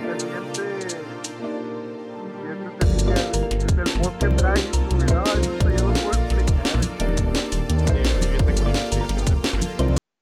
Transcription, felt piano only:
0.00 A#3 D4 F4 A4
0.05 D5
1.39 A#3 D4 D#4 G4
1.44 D5
2.80 A#3 F4 G4 A4 D5
3.06 A#3 F4 G4 A4
3.10 F5
4.20 C4 D#4 F4 A#4 D5
4.46 C4 D#4 F4 A#4 D5
5.06 C4 D#4 F4 A#4
5.11 C5
5.59 A#3 D4 F4 A4 D5
5.85 A#3 D4 F4 A4
5.89 F5
6.99 A#3 D4 D#4 G4 D5
7.25 A#3 D4 D#4 G4 D5
7.85 A#3 D4 D#4 G4
7.89 C5
8.38 A#3 F4 G4 A4 D5
8.64 A#3 F4 G4 A4
8.68 F5
9.78 C4 D#4 F4 A#4 D5

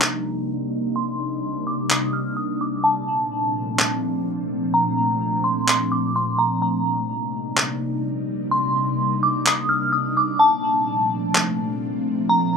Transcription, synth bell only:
0.96 C6
1.67 D6
1.91 D#6
2.13 F6
2.37 D#6
2.61 D6
2.84 A5
4.74 A#5
5.44 C6
5.92 D6
6.16 C6
6.39 A#5
6.62 A#5
8.51 C6
9.23 D6
9.47 D#6
9.69 F6
9.92 D#6
10.17 D6
10.39 A5
12.29 A#5

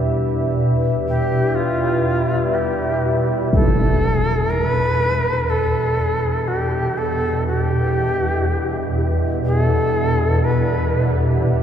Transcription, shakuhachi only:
1.08 G4
1.55 F4
2.54 G4
3.54 A4
4.51 A#4
4.65 B4
5.50 A4
6.48 G4
6.98 A4
7.47 G4
9.45 G#4
9.60 A4
10.44 B4

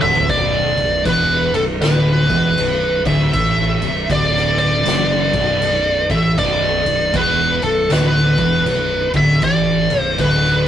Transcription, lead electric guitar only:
0.02 E5
0.30 D5
1.06 B4
1.55 A4
1.82 B4
3.07 E5
4.12 D5
4.59 D5
6.11 E5
6.39 D5
7.16 B4
7.64 A4
7.93 B4
9.17 E5
9.44 D5
10.01 C5
10.20 B4

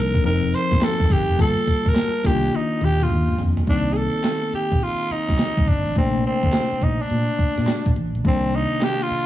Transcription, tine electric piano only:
Already playing: F3 A#3 D4 D#4
0.24 F3 C4 D#4 A#4
1.39 G3 A#3 F4 A5
2.24 D3 A#3 D4 F4
2.30 D#3
3.67 D#3 A#3 C4 D#4
5.96 C3 A3 A#3 D4
8.24 C3 D#3 A#3 D4

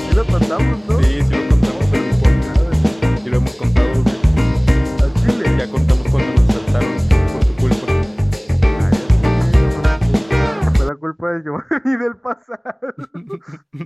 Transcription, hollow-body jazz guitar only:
0.29 muted hollow-body jazz guitar stroke
0.42 muted hollow-body jazz guitar stroke
0.59 G3 C4 D#4 A#4
0.73 muted hollow-body jazz guitar stroke
0.91 muted hollow-body jazz guitar stroke
1.03 muted hollow-body jazz guitar stroke
1.20 muted hollow-body jazz guitar stroke
1.33 G3 C4 D#4 A#4
1.50 muted hollow-body jazz guitar stroke
1.64 muted hollow-body jazz guitar stroke
1.81 muted hollow-body jazz guitar stroke
1.94 G3 C4 D#4 A#4
2.11 muted hollow-body jazz guitar stroke
2.24 G3 C4 D#4 A#4
2.72 muted hollow-body jazz guitar stroke
2.86 muted hollow-body jazz guitar stroke
3.02 G3 C4 D#4 A#4
3.16 muted hollow-body jazz guitar stroke
3.32 muted hollow-body jazz guitar stroke
3.46 muted hollow-body jazz guitar stroke
3.63 muted hollow-body jazz guitar stroke
3.76 G3 C4 D#4 A#4
3.94 muted hollow-body jazz guitar stroke
4.07 muted hollow-body jazz guitar stroke
4.24 muted hollow-body jazz guitar stroke
4.37 G3 C4 D#4 A#4
4.55 muted hollow-body jazz guitar stroke
4.67 G3 C4 D#4 A#4
5.16 muted hollow-body jazz guitar stroke
5.29 muted hollow-body jazz guitar stroke
5.45 G3 C4 D#4 A#4
5.58 muted hollow-body jazz guitar stroke
5.76 muted hollow-body jazz guitar stroke
5.88 muted hollow-body jazz guitar stroke
6.05 muted hollow-body jazz guitar stroke
6.18 G3 C4 D#4 A#4
6.36 muted hollow-body jazz guitar stroke
6.50 muted hollow-body jazz guitar stroke
6.68 muted hollow-body jazz guitar stroke
6.81 G3 C4 D#4 A#4
6.97 muted hollow-body jazz guitar stroke
7.11 D#3 A3 D4 G4
7.58 muted hollow-body jazz guitar stroke
7.71 muted hollow-body jazz guitar stroke
7.88 D#3 A3 D4 G4
8.02 muted hollow-body jazz guitar stroke
8.18 muted hollow-body jazz guitar stroke
8.33 muted hollow-body jazz guitar stroke
8.49 muted hollow-body jazz guitar stroke
8.62 D#3 A3 D4 G4
8.80 muted hollow-body jazz guitar stroke
8.95 muted hollow-body jazz guitar stroke
9.11 muted hollow-body jazz guitar stroke
9.24 D#3 A3 D4 G4
9.41 muted hollow-body jazz guitar stroke
9.53 G3 A#3 D#4 G4
10.01 muted hollow-body jazz guitar stroke
10.15 muted hollow-body jazz guitar stroke
10.31 G3 A#3 D#4 G4
10.44 muted hollow-body jazz guitar stroke
10.61 muted hollow-body jazz guitar stroke
10.75 muted hollow-body jazz guitar stroke

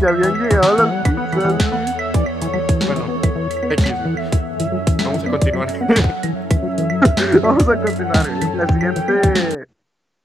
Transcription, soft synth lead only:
0.08 E5
0.63 F#5
1.17 F#5
1.72 F#5
1.99 E5
2.14 D5
2.26 C#5
3.08 C#5
3.90 F#5
4.17 E5
5.26 D5
5.54 E5
5.81 F#5
6.08 F#5
6.35 E5
7.44 D5
7.72 E5
7.99 F#5
8.26 A5
8.54 G5

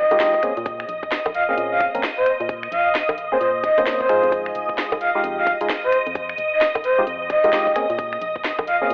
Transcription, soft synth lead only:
Already playing: D#5
1.35 F5
1.49 F5
1.72 F5
2.17 C5
2.72 F5
3.32 C5
3.41 C5
3.64 D#5
4.01 C5
5.01 F5
5.15 F5
5.38 F5
5.84 C5
6.53 D#5
6.84 C5
7.30 D#5
8.67 F5
8.82 F5

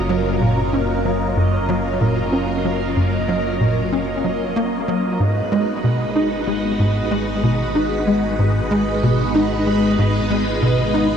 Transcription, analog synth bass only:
0.09 F#3
0.41 A#2
0.73 C#4
1.05 F#3
1.37 F#2
1.69 F#3
2.01 A#2
2.32 C#4
2.65 F#3
2.97 F#2
3.28 F#3
3.61 A#2
3.92 C#4
4.24 F#3
4.56 A#3
4.88 F#3
5.20 G#2
5.52 G#3
5.84 B2
6.16 D#4
6.47 G#3
6.79 G#2
7.11 G#3
7.43 B2
7.75 D#4
8.07 G#3
8.39 G#2
8.71 G#3
9.03 B2
9.35 D#4
9.67 G#3
9.98 G#2
10.30 G#3
10.62 B2
10.94 D#4

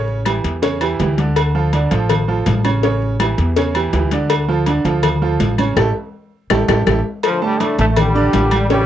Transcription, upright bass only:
Already playing: A1
0.44 E2
1.00 D2
1.91 A1
2.47 A1
3.38 E2
3.93 D2
4.85 D2
5.40 A1
5.77 A1
6.50 A1
6.68 A1
6.87 A1
7.78 A1
8.33 A1

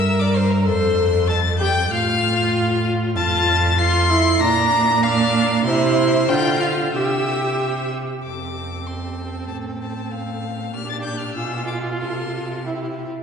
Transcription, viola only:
Already playing: A#4
0.66 A4
1.28 A4
1.60 G4
1.90 F4
3.17 F4
3.78 F4
4.09 E4
4.40 D4
5.04 D4
5.67 E4
6.30 F4
6.96 G4
8.26 C4
10.75 D4
11.37 F4
12.67 E4

